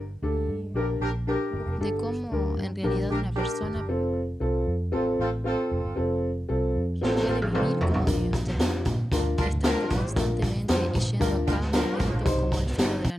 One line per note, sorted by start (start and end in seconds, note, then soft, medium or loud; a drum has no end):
0.00 0.16 G1 medium
0.22 0.45 D2 medium
0.22 0.52 D4 medium
0.22 0.52 G4 medium
0.22 0.53 A4 medium
0.48 0.71 G2 medium
0.74 0.97 A#1 medium
0.74 1.05 D4 medium
0.74 0.86 D4 medium
0.74 0.86 G4 medium
0.74 1.05 G4 medium
0.74 0.86 A#4 medium
0.74 1.05 A#4 loud
1.00 1.35 A#1 medium
1.00 1.09 D4 medium
1.00 1.09 G4 medium
1.00 1.09 A#4 loud
1.27 1.57 D4 medium
1.27 1.77 D4 medium
1.27 1.57 G4 medium
1.27 1.77 G4 medium
1.27 1.57 A#4 medium
1.27 1.77 A#4 medium
1.53 1.65 G1 medium
1.66 1.78 F1 medium
1.80 2.26 G1 loud
1.80 2.10 D4 medium
1.80 2.10 G4 medium
1.80 2.10 A4 medium
2.32 2.55 D2 medium
2.32 2.61 D4 medium
2.32 2.62 G4 medium
2.32 2.62 A#4 medium
2.58 2.81 G2 medium
2.83 3.07 A#1 medium
2.83 3.13 D4 medium
2.83 2.95 D4 medium
2.83 3.14 G4 medium
2.83 2.95 G4 medium
2.83 3.14 A#4 loud
2.83 2.95 A#4 medium
3.10 3.45 A#1 medium
3.10 3.19 D4 medium
3.10 3.19 G4 medium
3.10 3.19 A#4 medium
3.36 3.66 D4 medium
3.36 3.86 D4 medium
3.36 3.86 G4 medium
3.36 3.66 G4 medium
3.36 3.86 A#4 loud
3.36 3.67 A#4 medium
3.62 3.74 G1 medium
3.75 3.88 G1 loud
3.88 4.34 F1 medium
3.88 4.18 C4 medium
3.88 4.19 F4 medium
3.88 4.19 A4 medium
4.40 4.64 C2 medium
4.40 4.70 C4 medium
4.40 4.71 F4 medium
4.40 4.71 A4 medium
4.67 4.93 F2 medium
4.92 5.16 A1 medium
4.92 5.22 C4 medium
4.92 5.04 C4 medium
4.92 5.23 F4 medium
4.92 5.04 F4 medium
4.92 5.23 A4 loud
4.92 5.04 A4 medium
5.19 5.54 A1 medium
5.19 5.28 C4 medium
5.19 5.28 F4 medium
5.19 5.28 A4 loud
5.44 5.75 C4 medium
5.44 5.95 C4 medium
5.44 5.75 F4 medium
5.44 5.95 F4 medium
5.44 5.95 A4 loud
5.44 5.75 A4 medium
5.71 5.83 F1 loud
5.85 5.96 G1 medium
5.96 6.44 F1 medium
5.96 6.27 C4 medium
5.96 6.27 F4 medium
5.96 6.27 A4 medium
6.49 6.73 C2 loud
6.49 6.79 C4 medium
6.49 6.79 F4 medium
6.49 6.79 A4 medium
6.76 6.99 F2 medium
7.01 7.25 A1 medium
7.01 7.32 C4 medium
7.01 7.14 C4 medium
7.01 7.32 F4 medium
7.01 7.14 F4 medium
7.01 7.32 A4 loud
7.01 7.14 A4 medium
7.01 snare medium
7.16 snare medium
7.28 7.63 A1 medium
7.28 7.37 C4 medium
7.28 7.37 F4 medium
7.28 7.37 A4 medium
7.42 high tom medium
7.53 7.84 C4 medium
7.53 8.04 C4 medium
7.53 7.84 F4 medium
7.53 8.04 F4 medium
7.53 7.84 A4 medium
7.53 8.04 A4 medium
7.53 mid tom medium
7.81 7.92 F1 medium
7.81 floor tom loud
7.94 8.06 A1 medium
7.94 floor tom medium
8.06 8.60 A#1 loud
8.06 8.37 D4 medium
8.06 8.37 F4 medium
8.06 8.37 A#4 medium
8.06 kick loud
8.06 closed hi-hat loud
8.06 tambourine medium
8.33 kick loud
8.33 closed hi-hat medium
8.33 tambourine soft
8.47 snare soft
8.59 8.83 F2 medium
8.59 8.89 D4 medium
8.59 8.89 F4 medium
8.59 8.89 G4 medium
8.59 snare loud
8.59 closed hi-hat medium
8.59 tambourine loud
8.85 9.09 A#2 medium
8.85 kick loud
8.85 closed hi-hat medium
8.85 tambourine medium
9.11 9.35 D2 medium
9.11 9.42 D4 medium
9.11 9.23 D4 medium
9.11 9.42 F4 medium
9.11 9.23 F4 medium
9.11 9.23 A#4 medium
9.11 9.42 A#4 loud
9.11 kick medium
9.11 closed hi-hat medium
9.11 tambourine loud
9.38 9.73 D2 medium
9.38 9.46 D4 medium
9.38 9.46 F4 medium
9.38 9.46 A#4 medium
9.38 kick medium
9.38 closed hi-hat medium
9.38 tambourine medium
9.64 9.94 D4 medium
9.64 10.14 D4 medium
9.64 9.94 F4 medium
9.64 10.14 F4 medium
9.64 10.14 A#4 loud
9.64 9.94 A#4 medium
9.64 snare loud
9.64 closed hi-hat medium
9.64 tambourine loud
9.90 10.02 A#1 loud
9.90 kick medium
9.90 snare soft
9.90 closed hi-hat medium
9.90 tambourine medium
10.04 10.15 A1 medium
10.15 10.62 A#1 loud
10.15 10.46 D4 medium
10.15 10.46 F4 medium
10.15 10.46 A#4 medium
10.15 kick loud
10.15 closed hi-hat loud
10.15 tambourine medium
10.42 kick medium
10.42 closed hi-hat medium
10.42 tambourine soft
10.68 10.95 F2 medium
10.68 10.98 D4 medium
10.68 10.98 F4 medium
10.68 10.99 C5 medium
10.68 snare loud
10.68 closed hi-hat medium
10.68 tambourine loud
10.95 11.18 A#2 medium
10.95 kick loud
10.95 closed hi-hat medium
10.95 tambourine medium
11.19 11.44 D2 medium
11.19 11.50 D4 loud
11.19 11.32 D4 medium
11.19 11.50 F4 medium
11.19 11.32 F4 medium
11.19 11.32 A#4 medium
11.19 11.51 A#4 loud
11.19 kick medium
11.19 closed hi-hat medium
11.19 tambourine loud
11.47 11.82 D2 medium
11.47 11.55 D4 medium
11.47 11.56 F4 medium
11.47 11.56 A#4 medium
11.47 kick medium
11.47 closed hi-hat medium
11.47 tambourine medium
11.61 snare soft
11.73 12.03 D4 medium
11.73 12.24 D4 medium
11.73 12.23 F4 medium
11.73 12.03 F4 medium
11.73 12.23 A#4 loud
11.73 12.04 A#4 medium
11.73 snare loud
11.73 closed hi-hat medium
11.73 tambourine loud
11.99 12.11 A#1 loud
11.99 kick medium
11.99 snare soft
11.99 closed hi-hat medium
11.99 tambourine medium
12.13 12.24 A#1 medium
12.25 12.72 C2 loud
12.25 12.55 D#4 medium
12.25 12.55 G4 medium
12.25 12.56 C5 medium
12.25 kick loud
12.25 closed hi-hat medium
12.25 tambourine medium
12.52 kick medium
12.52 closed hi-hat medium
12.52 tambourine medium
12.66 snare soft
12.78 13.01 G1 medium
12.78 13.08 D#4 medium
12.78 13.08 G4 medium
12.78 13.08 D#5 medium
12.78 snare loud
12.78 closed hi-hat medium
12.78 tambourine loud
13.04 13.10 C3 medium
13.04 kick medium
13.04 closed hi-hat medium
13.04 tambourine medium